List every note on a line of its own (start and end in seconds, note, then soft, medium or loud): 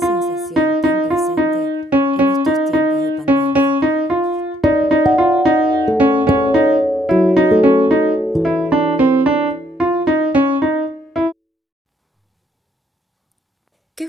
0.02 0.43 F4 medium
0.56 0.76 D#4 medium
0.84 1.04 D#4 medium
1.10 1.31 F4 medium
1.37 1.78 D#4 medium
1.92 2.13 C#4 medium
2.19 2.39 C#4 medium
2.46 2.67 D#4 medium
2.73 3.14 D#4 medium
3.28 3.48 C#4 medium
3.55 3.76 C#4 medium
3.82 4.03 D#4 medium
4.10 4.50 F4 medium
4.64 4.84 D#4 medium
4.91 5.11 D#4 medium
5.18 5.39 F4 medium
5.45 5.86 D#4 medium
6.00 6.20 C#4 medium
6.27 6.47 C#4 medium
6.54 6.75 D#4 medium
7.09 7.29 E4 medium
7.37 7.57 D#4 medium
7.63 7.84 C#4 medium
7.91 8.11 D#4 medium
8.45 8.65 E4 medium
8.72 8.92 D4 medium
8.99 9.19 C4 medium
9.26 9.46 D4 medium
9.80 10.00 F4 medium
10.07 10.28 D#4 medium
10.35 10.55 C#4 medium
10.62 10.82 D#4 medium
11.16 11.32 E4 medium